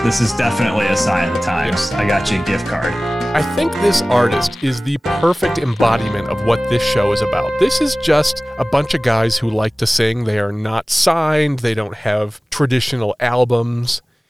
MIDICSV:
0, 0, Header, 1, 6, 480
1, 0, Start_track
1, 0, Key_signature, -3, "minor"
1, 0, Tempo, 370828
1, 1753, Time_signature, 4, 2, 24, 8
1, 15973, End_track
2, 0, Start_track
2, 0, Title_t, "Grand piano"
2, 0, Program_c, 0, 0
2, 67, Note_on_c, 0, 55, 85
2, 71, Note_on_c, 0, 67, 90
2, 75, Note_on_c, 0, 79, 95
2, 463, Note_off_c, 0, 55, 0
2, 465, Note_off_c, 0, 67, 0
2, 468, Note_off_c, 0, 79, 0
2, 551, Note_on_c, 0, 70, 82
2, 552, Note_on_c, 0, 58, 80
2, 557, Note_on_c, 0, 82, 71
2, 946, Note_off_c, 0, 58, 0
2, 946, Note_off_c, 0, 70, 0
2, 949, Note_off_c, 0, 82, 0
2, 1030, Note_on_c, 0, 55, 76
2, 1036, Note_on_c, 0, 67, 75
2, 1041, Note_on_c, 0, 79, 75
2, 1424, Note_off_c, 0, 55, 0
2, 1428, Note_off_c, 0, 67, 0
2, 1431, Note_off_c, 0, 79, 0
2, 1513, Note_on_c, 0, 60, 87
2, 1517, Note_on_c, 0, 72, 77
2, 1523, Note_on_c, 0, 84, 83
2, 1906, Note_off_c, 0, 60, 0
2, 1908, Note_off_c, 0, 72, 0
2, 1912, Note_off_c, 0, 84, 0
2, 1989, Note_on_c, 0, 56, 88
2, 1995, Note_on_c, 0, 68, 89
2, 1996, Note_on_c, 0, 80, 92
2, 2187, Note_off_c, 0, 56, 0
2, 2191, Note_off_c, 0, 68, 0
2, 2191, Note_off_c, 0, 80, 0
2, 2238, Note_on_c, 0, 60, 81
2, 2240, Note_on_c, 0, 72, 70
2, 2244, Note_on_c, 0, 84, 83
2, 2432, Note_off_c, 0, 60, 0
2, 2433, Note_off_c, 0, 72, 0
2, 2435, Note_off_c, 0, 84, 0
2, 2469, Note_on_c, 0, 63, 85
2, 2470, Note_on_c, 0, 51, 92
2, 2474, Note_on_c, 0, 75, 83
2, 2863, Note_off_c, 0, 63, 0
2, 2864, Note_off_c, 0, 51, 0
2, 2866, Note_off_c, 0, 75, 0
2, 2943, Note_on_c, 0, 56, 82
2, 2943, Note_on_c, 0, 68, 86
2, 2949, Note_on_c, 0, 80, 83
2, 3339, Note_off_c, 0, 56, 0
2, 3339, Note_off_c, 0, 68, 0
2, 3343, Note_off_c, 0, 80, 0
2, 3430, Note_on_c, 0, 62, 83
2, 3437, Note_on_c, 0, 74, 84
2, 3441, Note_on_c, 0, 86, 88
2, 3627, Note_off_c, 0, 62, 0
2, 3631, Note_off_c, 0, 74, 0
2, 3633, Note_off_c, 0, 86, 0
2, 3667, Note_on_c, 0, 62, 83
2, 3670, Note_on_c, 0, 50, 77
2, 3676, Note_on_c, 0, 74, 83
2, 3865, Note_off_c, 0, 62, 0
2, 3866, Note_off_c, 0, 50, 0
2, 3870, Note_off_c, 0, 74, 0
2, 3901, Note_on_c, 0, 53, 92
2, 3905, Note_on_c, 0, 65, 86
2, 3916, Note_on_c, 0, 77, 88
2, 4298, Note_off_c, 0, 53, 0
2, 4300, Note_off_c, 0, 65, 0
2, 4306, Note_off_c, 0, 77, 0
2, 4384, Note_on_c, 0, 56, 73
2, 4388, Note_on_c, 0, 68, 76
2, 4393, Note_on_c, 0, 80, 80
2, 4779, Note_off_c, 0, 56, 0
2, 4781, Note_off_c, 0, 68, 0
2, 4784, Note_off_c, 0, 80, 0
2, 4867, Note_on_c, 0, 53, 80
2, 4874, Note_on_c, 0, 65, 84
2, 4877, Note_on_c, 0, 77, 75
2, 5261, Note_off_c, 0, 53, 0
2, 5265, Note_off_c, 0, 65, 0
2, 5267, Note_off_c, 0, 77, 0
2, 5351, Note_on_c, 0, 67, 77
2, 5353, Note_on_c, 0, 55, 89
2, 5356, Note_on_c, 0, 79, 94
2, 5546, Note_off_c, 0, 67, 0
2, 5547, Note_off_c, 0, 55, 0
2, 5549, Note_off_c, 0, 79, 0
2, 5589, Note_on_c, 0, 65, 95
2, 5589, Note_on_c, 0, 71, 96
2, 5590, Note_on_c, 0, 67, 91
2, 5742, Note_off_c, 0, 65, 0
2, 5742, Note_off_c, 0, 67, 0
2, 5742, Note_off_c, 0, 71, 0
2, 6540, Note_on_c, 0, 67, 103
2, 6544, Note_on_c, 0, 71, 111
2, 6546, Note_on_c, 0, 65, 105
2, 6696, Note_off_c, 0, 67, 0
2, 6699, Note_off_c, 0, 65, 0
2, 6699, Note_off_c, 0, 71, 0
2, 7017, Note_on_c, 0, 71, 96
2, 7018, Note_on_c, 0, 65, 100
2, 7018, Note_on_c, 0, 67, 97
2, 7174, Note_off_c, 0, 71, 0
2, 7175, Note_off_c, 0, 65, 0
2, 7175, Note_off_c, 0, 67, 0
2, 7501, Note_on_c, 0, 48, 79
2, 7506, Note_on_c, 0, 55, 80
2, 7506, Note_on_c, 0, 58, 79
2, 7512, Note_on_c, 0, 60, 84
2, 7514, Note_on_c, 0, 63, 81
2, 7517, Note_on_c, 0, 67, 93
2, 13237, Note_off_c, 0, 48, 0
2, 13240, Note_off_c, 0, 55, 0
2, 13240, Note_off_c, 0, 58, 0
2, 13243, Note_off_c, 0, 60, 0
2, 13243, Note_off_c, 0, 63, 0
2, 13245, Note_off_c, 0, 67, 0
2, 15973, End_track
3, 0, Start_track
3, 0, Title_t, "Horn section"
3, 0, Program_c, 1, 61
3, 0, Note_on_c, 1, 58, 92
3, 0, Note_on_c, 1, 67, 117
3, 294, Note_off_c, 1, 58, 0
3, 299, Note_off_c, 1, 67, 0
3, 351, Note_on_c, 1, 60, 81
3, 362, Note_on_c, 1, 68, 108
3, 572, Note_off_c, 1, 60, 0
3, 578, Note_off_c, 1, 68, 0
3, 582, Note_on_c, 1, 62, 89
3, 592, Note_on_c, 1, 70, 116
3, 1015, Note_off_c, 1, 62, 0
3, 1020, Note_off_c, 1, 70, 0
3, 1073, Note_on_c, 1, 63, 84
3, 1074, Note_on_c, 1, 72, 113
3, 1500, Note_off_c, 1, 63, 0
3, 1501, Note_off_c, 1, 72, 0
3, 1545, Note_on_c, 1, 63, 89
3, 1556, Note_on_c, 1, 72, 114
3, 1976, Note_off_c, 1, 63, 0
3, 1982, Note_off_c, 1, 72, 0
3, 2021, Note_on_c, 1, 68, 100
3, 2023, Note_on_c, 1, 60, 79
3, 2244, Note_off_c, 1, 60, 0
3, 2246, Note_off_c, 1, 68, 0
3, 2258, Note_on_c, 1, 67, 91
3, 2260, Note_on_c, 1, 60, 67
3, 2360, Note_off_c, 1, 67, 0
3, 2362, Note_off_c, 1, 60, 0
3, 2500, Note_on_c, 1, 56, 87
3, 2501, Note_on_c, 1, 65, 109
3, 3393, Note_off_c, 1, 56, 0
3, 3393, Note_off_c, 1, 65, 0
3, 3701, Note_on_c, 1, 68, 119
3, 3708, Note_on_c, 1, 62, 89
3, 4592, Note_off_c, 1, 68, 0
3, 4596, Note_off_c, 1, 62, 0
3, 4642, Note_on_c, 1, 70, 102
3, 4653, Note_on_c, 1, 62, 77
3, 4867, Note_off_c, 1, 70, 0
3, 4881, Note_off_c, 1, 62, 0
3, 4883, Note_on_c, 1, 70, 100
3, 4895, Note_on_c, 1, 62, 80
3, 5322, Note_off_c, 1, 70, 0
3, 5328, Note_off_c, 1, 62, 0
3, 5363, Note_on_c, 1, 71, 106
3, 5372, Note_on_c, 1, 62, 67
3, 5563, Note_off_c, 1, 62, 0
3, 5578, Note_off_c, 1, 71, 0
3, 5579, Note_on_c, 1, 62, 115
3, 5582, Note_on_c, 1, 67, 104
3, 5584, Note_on_c, 1, 65, 107
3, 5696, Note_off_c, 1, 62, 0
3, 5698, Note_off_c, 1, 67, 0
3, 5700, Note_off_c, 1, 65, 0
3, 6553, Note_on_c, 1, 67, 111
3, 6554, Note_on_c, 1, 65, 101
3, 6556, Note_on_c, 1, 62, 101
3, 6666, Note_off_c, 1, 67, 0
3, 6667, Note_off_c, 1, 65, 0
3, 6668, Note_off_c, 1, 62, 0
3, 7035, Note_on_c, 1, 62, 90
3, 7040, Note_on_c, 1, 65, 90
3, 7041, Note_on_c, 1, 67, 102
3, 7147, Note_off_c, 1, 62, 0
3, 7151, Note_off_c, 1, 65, 0
3, 7151, Note_off_c, 1, 67, 0
3, 7517, Note_on_c, 1, 72, 110
3, 12339, Note_off_c, 1, 72, 0
3, 15973, End_track
4, 0, Start_track
4, 0, Title_t, "Baritone saxophone"
4, 0, Program_c, 2, 67
4, 0, Note_on_c, 2, 55, 91
4, 236, Note_off_c, 2, 55, 0
4, 549, Note_on_c, 2, 51, 85
4, 802, Note_off_c, 2, 51, 0
4, 1039, Note_on_c, 2, 55, 90
4, 1289, Note_off_c, 2, 55, 0
4, 1504, Note_on_c, 2, 55, 81
4, 1907, Note_off_c, 2, 55, 0
4, 2227, Note_on_c, 2, 51, 91
4, 2480, Note_off_c, 2, 51, 0
4, 2709, Note_on_c, 2, 51, 97
4, 2961, Note_off_c, 2, 51, 0
4, 3181, Note_on_c, 2, 53, 88
4, 3435, Note_off_c, 2, 53, 0
4, 3652, Note_on_c, 2, 53, 96
4, 4058, Note_off_c, 2, 53, 0
4, 4385, Note_on_c, 2, 50, 93
4, 4638, Note_off_c, 2, 50, 0
4, 4850, Note_on_c, 2, 53, 96
4, 5107, Note_off_c, 2, 53, 0
4, 5317, Note_on_c, 2, 53, 90
4, 5728, Note_off_c, 2, 53, 0
4, 6041, Note_on_c, 2, 50, 83
4, 6299, Note_off_c, 2, 50, 0
4, 6529, Note_on_c, 2, 50, 98
4, 6785, Note_off_c, 2, 50, 0
4, 7027, Note_on_c, 2, 53, 95
4, 7279, Note_off_c, 2, 53, 0
4, 7512, Note_on_c, 2, 48, 97
4, 7677, Note_off_c, 2, 48, 0
4, 15973, End_track
5, 0, Start_track
5, 0, Title_t, "Fingered electric bass"
5, 0, Program_c, 3, 33
5, 0, Note_on_c, 3, 36, 100
5, 476, Note_off_c, 3, 36, 0
5, 556, Note_on_c, 3, 43, 100
5, 1224, Note_off_c, 3, 43, 0
5, 1273, Note_on_c, 3, 41, 96
5, 2396, Note_off_c, 3, 41, 0
5, 2470, Note_on_c, 3, 36, 101
5, 3140, Note_off_c, 3, 36, 0
5, 3194, Note_on_c, 3, 34, 97
5, 4315, Note_off_c, 3, 34, 0
5, 4386, Note_on_c, 3, 41, 111
5, 5056, Note_off_c, 3, 41, 0
5, 5108, Note_on_c, 3, 43, 101
5, 5553, Note_off_c, 3, 43, 0
5, 5587, Note_on_c, 3, 31, 95
5, 5765, Note_off_c, 3, 31, 0
5, 6542, Note_on_c, 3, 31, 104
5, 6722, Note_off_c, 3, 31, 0
5, 7034, Note_on_c, 3, 31, 109
5, 7209, Note_off_c, 3, 31, 0
5, 7507, Note_on_c, 3, 36, 73
5, 13240, Note_off_c, 3, 36, 0
5, 15973, End_track
6, 0, Start_track
6, 0, Title_t, "Drums"
6, 86, Note_on_c, 9, 63, 38
6, 216, Note_off_c, 9, 63, 0
6, 311, Note_on_c, 9, 73, 74
6, 318, Note_on_c, 9, 63, 94
6, 323, Note_on_c, 9, 56, 73
6, 440, Note_off_c, 9, 73, 0
6, 448, Note_off_c, 9, 63, 0
6, 452, Note_off_c, 9, 56, 0
6, 559, Note_on_c, 9, 73, 67
6, 566, Note_on_c, 9, 63, 40
6, 688, Note_off_c, 9, 73, 0
6, 696, Note_off_c, 9, 63, 0
6, 795, Note_on_c, 9, 56, 104
6, 799, Note_on_c, 9, 74, 71
6, 802, Note_on_c, 9, 63, 33
6, 802, Note_on_c, 9, 64, 81
6, 925, Note_off_c, 9, 56, 0
6, 928, Note_off_c, 9, 74, 0
6, 931, Note_off_c, 9, 63, 0
6, 931, Note_off_c, 9, 64, 0
6, 1046, Note_on_c, 9, 63, 35
6, 1046, Note_on_c, 9, 64, 74
6, 1175, Note_off_c, 9, 63, 0
6, 1175, Note_off_c, 9, 64, 0
6, 1271, Note_on_c, 9, 56, 80
6, 1283, Note_on_c, 9, 63, 95
6, 1288, Note_on_c, 9, 73, 66
6, 1400, Note_off_c, 9, 56, 0
6, 1412, Note_off_c, 9, 63, 0
6, 1418, Note_off_c, 9, 73, 0
6, 1515, Note_on_c, 9, 63, 98
6, 1517, Note_on_c, 9, 73, 73
6, 1644, Note_off_c, 9, 63, 0
6, 1647, Note_off_c, 9, 73, 0
6, 1750, Note_on_c, 9, 56, 114
6, 1761, Note_on_c, 9, 74, 69
6, 1880, Note_off_c, 9, 56, 0
6, 1890, Note_off_c, 9, 74, 0
6, 2000, Note_on_c, 9, 63, 40
6, 2129, Note_off_c, 9, 63, 0
6, 2230, Note_on_c, 9, 56, 75
6, 2239, Note_on_c, 9, 63, 94
6, 2240, Note_on_c, 9, 73, 80
6, 2360, Note_off_c, 9, 56, 0
6, 2369, Note_off_c, 9, 63, 0
6, 2369, Note_off_c, 9, 73, 0
6, 2476, Note_on_c, 9, 56, 79
6, 2483, Note_on_c, 9, 73, 73
6, 2605, Note_off_c, 9, 56, 0
6, 2612, Note_off_c, 9, 73, 0
6, 2712, Note_on_c, 9, 56, 119
6, 2714, Note_on_c, 9, 74, 80
6, 2720, Note_on_c, 9, 63, 38
6, 2842, Note_off_c, 9, 56, 0
6, 2843, Note_off_c, 9, 74, 0
6, 2850, Note_off_c, 9, 63, 0
6, 2953, Note_on_c, 9, 63, 38
6, 3082, Note_off_c, 9, 63, 0
6, 3192, Note_on_c, 9, 56, 89
6, 3192, Note_on_c, 9, 63, 100
6, 3201, Note_on_c, 9, 73, 79
6, 3321, Note_off_c, 9, 56, 0
6, 3322, Note_off_c, 9, 63, 0
6, 3331, Note_off_c, 9, 73, 0
6, 3434, Note_on_c, 9, 63, 34
6, 3434, Note_on_c, 9, 73, 77
6, 3441, Note_on_c, 9, 56, 75
6, 3563, Note_off_c, 9, 73, 0
6, 3564, Note_off_c, 9, 63, 0
6, 3571, Note_off_c, 9, 56, 0
6, 3668, Note_on_c, 9, 63, 35
6, 3677, Note_on_c, 9, 74, 75
6, 3680, Note_on_c, 9, 56, 111
6, 3797, Note_off_c, 9, 63, 0
6, 3807, Note_off_c, 9, 74, 0
6, 3809, Note_off_c, 9, 56, 0
6, 3910, Note_on_c, 9, 63, 41
6, 4040, Note_off_c, 9, 63, 0
6, 4147, Note_on_c, 9, 63, 97
6, 4157, Note_on_c, 9, 56, 79
6, 4159, Note_on_c, 9, 73, 80
6, 4276, Note_off_c, 9, 63, 0
6, 4287, Note_off_c, 9, 56, 0
6, 4288, Note_off_c, 9, 73, 0
6, 4389, Note_on_c, 9, 63, 45
6, 4393, Note_on_c, 9, 73, 78
6, 4518, Note_off_c, 9, 63, 0
6, 4523, Note_off_c, 9, 73, 0
6, 4629, Note_on_c, 9, 56, 109
6, 4631, Note_on_c, 9, 63, 37
6, 4631, Note_on_c, 9, 64, 91
6, 4636, Note_on_c, 9, 74, 81
6, 4759, Note_off_c, 9, 56, 0
6, 4760, Note_off_c, 9, 63, 0
6, 4760, Note_off_c, 9, 64, 0
6, 4765, Note_off_c, 9, 74, 0
6, 4872, Note_on_c, 9, 63, 36
6, 4872, Note_on_c, 9, 64, 73
6, 5002, Note_off_c, 9, 63, 0
6, 5002, Note_off_c, 9, 64, 0
6, 5112, Note_on_c, 9, 63, 98
6, 5113, Note_on_c, 9, 56, 75
6, 5116, Note_on_c, 9, 73, 73
6, 5241, Note_off_c, 9, 63, 0
6, 5242, Note_off_c, 9, 56, 0
6, 5245, Note_off_c, 9, 73, 0
6, 5344, Note_on_c, 9, 63, 91
6, 5359, Note_on_c, 9, 73, 73
6, 5474, Note_off_c, 9, 63, 0
6, 5488, Note_off_c, 9, 73, 0
6, 5582, Note_on_c, 9, 64, 95
6, 5588, Note_on_c, 9, 74, 99
6, 5595, Note_on_c, 9, 56, 104
6, 5711, Note_off_c, 9, 64, 0
6, 5717, Note_off_c, 9, 74, 0
6, 5724, Note_off_c, 9, 56, 0
6, 6541, Note_on_c, 9, 74, 107
6, 6545, Note_on_c, 9, 64, 96
6, 6549, Note_on_c, 9, 56, 106
6, 6670, Note_off_c, 9, 74, 0
6, 6674, Note_off_c, 9, 64, 0
6, 6679, Note_off_c, 9, 56, 0
6, 7019, Note_on_c, 9, 64, 105
6, 7028, Note_on_c, 9, 74, 101
6, 7033, Note_on_c, 9, 56, 116
6, 7148, Note_off_c, 9, 64, 0
6, 7157, Note_off_c, 9, 74, 0
6, 7162, Note_off_c, 9, 56, 0
6, 7499, Note_on_c, 9, 74, 104
6, 7502, Note_on_c, 9, 64, 101
6, 7511, Note_on_c, 9, 61, 95
6, 7628, Note_off_c, 9, 74, 0
6, 7631, Note_off_c, 9, 64, 0
6, 7640, Note_off_c, 9, 61, 0
6, 15973, End_track
0, 0, End_of_file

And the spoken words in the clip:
This is definitely a sign of the times. I got you a gift card. I think this artist is the perfect embodiment of what this show is about. This is just a bunch of guys who like to sing. They are not signed, they don't have traditional albums.